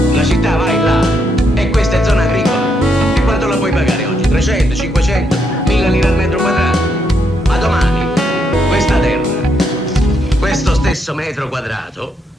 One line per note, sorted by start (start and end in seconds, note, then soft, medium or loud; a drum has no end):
0.00 0.10 B1 medium
0.00 0.29 D#3 medium
0.00 0.21 B3 medium
0.00 10.93 B3 medium
0.00 0.22 C#4 medium
0.00 0.29 C#4 medium
0.00 0.22 D#4 medium
0.00 0.22 F#4 medium
0.00 0.22 B4 loud
0.15 0.27 E1 medium
0.15 0.25 F#3 medium
0.31 0.58 A1 loud
0.31 1.35 A2 medium
0.31 0.45 A3 loud
0.31 0.43 A3 medium
0.31 3.15 A3 medium
0.31 1.31 B3 medium
0.31 1.31 C#4 medium
0.31 5.99 C#4 loud
0.31 1.31 E4 medium
0.31 0.45 A4 loud
0.31 1.32 A4 medium
0.31 1.32 B4 loud
0.31 kick loud
0.31 closed hi-hat medium
0.67 0.81 G#3 medium
0.67 1.35 E4 loud
0.67 0.81 G#4 medium
0.67 muted clean electric guitar stroke soft
0.67 closed hi-hat medium
0.87 1.13 A1 loud
0.87 0.97 B3 medium
1.03 snare loud
1.03 closed hi-hat loud
1.03 tambourine medium
1.22 1.35 F#3 medium
1.22 1.35 F#4 medium
1.38 1.65 B1 medium
1.38 1.54 G#3 medium
1.38 1.51 B3 medium
1.38 1.54 G#4 loud
1.38 kick medium
1.38 closed hi-hat medium
1.74 2.43 A3 loud
1.74 kick medium
1.74 closed hi-hat medium
1.94 2.06 A1 loud
1.94 2.04 C#4 medium
2.10 2.37 A2 loud
2.10 muted clean electric guitar stroke soft
2.10 kick medium
2.10 closed hi-hat medium
2.29 2.39 B3 medium
2.45 2.58 A3 medium
2.45 2.84 B3 loud
2.45 snare loud
2.45 closed hi-hat medium
2.45 tambourine medium
2.66 muted clean electric guitar stroke soft
2.80 3.08 F#1 medium
2.80 3.07 B3 medium
2.80 3.07 C#4 medium
2.80 3.53 C#4 loud
2.80 3.07 E4 medium
2.80 3.07 A4 medium
2.80 3.08 B4 medium
2.80 open hi-hat medium
3.01 3.11 A3 medium
3.16 3.32 B1 loud
3.16 4.20 B2 medium
3.16 6.00 D#3 medium
3.16 4.17 B3 medium
3.16 3.31 B3 loud
3.16 3.29 B3 medium
3.16 4.17 C#4 medium
3.16 4.17 D#4 medium
3.16 4.17 F#4 medium
3.16 4.17 B4 medium
3.16 3.31 B4 loud
3.16 kick loud
3.16 closed hi-hat medium
3.52 3.67 G#3 medium
3.52 3.67 G#4 medium
3.52 muted clean electric guitar stroke soft
3.52 closed hi-hat medium
3.72 3.84 C#2 medium
3.72 3.83 C#4 medium
3.88 snare loud
3.88 closed hi-hat loud
3.88 tambourine medium
4.08 4.21 F#3 medium
4.08 4.21 F#4 medium
4.24 4.51 C#2 medium
4.24 4.40 G#3 medium
4.24 4.37 B3 medium
4.24 4.40 G#4 loud
4.24 kick loud
4.24 closed hi-hat medium
4.60 kick medium
4.60 closed hi-hat medium
4.80 4.90 C#4 medium
4.95 5.22 B1 medium
4.95 5.29 G#5 medium
4.95 muted clean electric guitar stroke soft
4.95 kick medium
4.95 closed hi-hat medium
5.15 5.25 B3 medium
5.31 5.46 B2 loud
5.31 5.65 F#5 medium
5.31 muted clean electric guitar stroke soft
5.31 snare loud
5.31 closed hi-hat medium
5.31 tambourine medium
5.66 5.82 B1 medium
5.66 5.79 G#3 medium
5.66 5.93 B3 medium
5.66 5.93 C#4 medium
5.66 5.93 D#4 medium
5.66 5.93 F#4 medium
5.66 5.93 B4 medium
5.66 6.00 C#5 medium
5.66 kick medium
5.66 closed hi-hat medium
5.86 5.99 B1 medium
5.86 5.97 F#3 medium
6.02 8.85 E3 medium
6.02 7.06 E3 medium
6.02 6.15 G#3 medium
6.02 7.03 B3 medium
6.02 6.17 B3 loud
6.02 7.03 E4 medium
6.02 8.85 F#4 medium
6.02 7.03 F#4 medium
6.02 8.85 G#4 medium
6.02 7.03 G#4 medium
6.02 6.17 B4 loud
6.02 7.03 B4 loud
6.02 kick loud
6.02 closed hi-hat medium
6.38 6.53 G#3 medium
6.38 7.06 F#4 loud
6.38 6.53 G#4 medium
6.38 muted clean electric guitar stroke soft
6.38 closed hi-hat medium
6.57 6.84 E2 medium
6.57 6.68 B3 medium
6.74 snare loud
6.74 closed hi-hat loud
6.74 tambourine medium
6.94 7.07 F#3 medium
6.94 7.07 F#4 medium
7.10 7.37 F#2 medium
7.10 7.26 G#3 medium
7.10 7.22 B3 medium
7.10 7.26 G#4 medium
7.10 kick medium
7.10 closed hi-hat medium
7.46 8.14 B3 loud
7.46 kick medium
7.46 closed hi-hat medium
7.65 7.77 E2 loud
7.65 7.75 C#4 medium
7.81 8.08 E3 loud
7.81 muted clean electric guitar stroke soft
7.81 kick medium
7.81 closed hi-hat medium
8.01 8.11 B3 medium
8.17 8.29 G#3 medium
8.17 8.55 C#4 loud
8.17 snare loud
8.17 closed hi-hat loud
8.17 tambourine medium
8.37 muted clean electric guitar stroke soft
8.52 8.80 F#1 medium
8.52 8.78 B3 medium
8.52 9.25 D#4 loud
8.52 8.79 E4 medium
8.52 8.79 F#4 medium
8.52 8.79 G#4 medium
8.52 8.79 B4 medium
8.52 open hi-hat medium
8.72 8.82 G#3 medium
8.88 9.03 B1 loud
8.88 9.92 B2 medium
8.88 10.93 D#3 medium
8.88 9.88 B3 medium
8.88 9.03 B3 loud
8.88 9.01 B3 medium
8.88 10.93 C#4 loud
8.88 9.88 C#4 medium
8.88 9.88 D#4 medium
8.88 9.89 F#4 medium
8.88 9.03 B4 loud
8.88 9.89 B4 medium
8.88 kick loud
8.88 closed hi-hat medium
9.24 9.39 G#3 medium
9.24 9.38 G#4 medium
9.24 muted clean electric guitar stroke soft
9.24 closed hi-hat medium
9.43 9.56 C#2 medium
9.43 9.54 B3 medium
9.60 snare loud
9.60 closed hi-hat loud
9.60 tambourine medium
9.80 9.93 F#3 medium
9.80 9.93 F#4 medium
9.96 10.23 C#2 loud
9.96 10.12 G#3 medium
9.96 10.08 B3 medium
9.96 10.12 G#4 medium
9.96 kick medium
9.96 closed hi-hat medium
10.32 kick medium
10.32 closed hi-hat medium
10.52 10.61 C#4 medium
10.67 10.93 B1 medium
10.67 10.86 B5 medium
10.67 muted clean electric guitar stroke soft
10.67 kick medium
10.67 closed hi-hat medium
10.87 10.93 B3 medium
10.87 10.93 G#5 medium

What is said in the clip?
La città vai là e questa è zona agricola. E quanto la puoi pagare oggi? 300, 500, 1000 lire al metro quadrato? Ma domani questa terra, questo stesso metro quadrato,